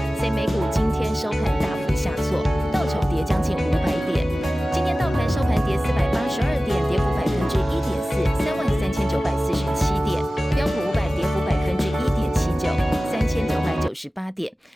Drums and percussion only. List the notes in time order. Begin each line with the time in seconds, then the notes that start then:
0.05 shaker
0.19 closed hi-hat
0.33 shaker
0.47 snare, closed hi-hat, tambourine, shaker
0.61 shaker
0.76 kick, closed hi-hat, shaker
0.90 shaker
1.04 closed hi-hat, shaker
1.18 shaker
1.33 closed hi-hat
1.46 kick, shaker
1.60 snare, closed hi-hat, tambourine, shaker
1.75 shaker
1.89 kick, closed hi-hat, shaker
2.03 shaker
2.17 closed hi-hat, shaker
2.31 shaker
2.45 kick, closed hi-hat
2.60 shaker
2.74 snare, closed hi-hat, tambourine, shaker
2.88 shaker
3.02 kick, closed hi-hat, shaker
3.16 shaker
3.30 kick, closed hi-hat, shaker
3.45 shaker
3.59 closed hi-hat
3.73 kick, shaker
3.87 snare, closed hi-hat, tambourine, shaker
4.01 shaker
4.15 kick, closed hi-hat, shaker
4.30 shaker
4.43 closed hi-hat, shaker
4.58 shaker
4.72 closed hi-hat
4.86 shaker
5.00 high tom, shaker
5.14 mid tom, shaker
5.28 mid tom, shaker
5.42 floor tom, shaker
5.56 kick, closed hi-hat, shaker
5.71 shaker
5.85 closed hi-hat
5.99 kick, shaker
6.13 snare, closed hi-hat, tambourine, shaker
6.27 shaker
6.41 kick, closed hi-hat, shaker
6.56 shaker
6.70 closed hi-hat, shaker
6.84 shaker
6.98 kick, closed hi-hat
7.12 shaker
7.26 snare, closed hi-hat, tambourine, shaker
7.41 shaker
7.55 kick, crash, shaker
7.69 shaker
7.83 closed hi-hat, shaker
7.97 shaker
8.12 closed hi-hat
8.26 kick, shaker
8.40 snare, closed hi-hat, tambourine, shaker
8.54 shaker
8.68 kick, closed hi-hat, shaker
8.82 shaker
8.96 closed hi-hat, shaker
9.11 shaker
9.25 closed hi-hat
9.39 shaker
9.53 snare, closed hi-hat, tambourine, shaker
9.67 shaker
9.81 kick, closed hi-hat, shaker
9.95 shaker
10.09 closed hi-hat, shaker
10.24 shaker
10.38 closed hi-hat
10.52 kick, shaker
10.66 snare, closed hi-hat, tambourine, shaker
10.80 shaker
10.94 kick, closed hi-hat, shaker
11.09 shaker
11.22 closed hi-hat, shaker
11.37 shaker
11.51 kick, closed hi-hat
11.65 shaker
11.79 snare, closed hi-hat, tambourine, shaker
11.94 shaker
12.08 kick, closed hi-hat, shaker
12.22 shaker
12.36 kick, closed hi-hat, shaker
12.50 shaker
12.64 closed hi-hat
12.78 kick, shaker
12.92 snare, closed hi-hat, tambourine, shaker
13.06 shaker
13.21 kick, closed hi-hat, shaker
13.35 shaker
13.49 snare, shaker
13.63 snare, shaker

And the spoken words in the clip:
所以美股今天收盘大幅下挫，道琼跌将近五百点。今天道盘收盘跌四百八十二点，跌幅百分之一点四，三万三千九百四十七点。标普五百跌幅百分之一点七九，三千九百九十八点。